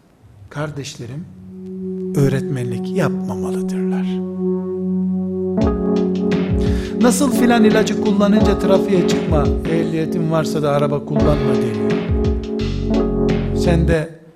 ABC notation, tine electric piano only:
X:1
M:4/4
L:1/8
Q:"Swing 16ths" 1/4=86
K:F#m
V:1 name="Tine electric piano"
z8 | z8 | [A,CFG]4- [A,CFG] [A,CFG]3 | [A,CFG]4 z4 |
[A,CFG]4- [A,CFG] [A,CFG]3 |]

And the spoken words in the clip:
kardeşlerim öğretmenlik yapmamalıdırlar. Nasıl filan ilacı kullanınca trafiğe çıkma, ehliyetin varsa da araba kullanma deniyor. Sen de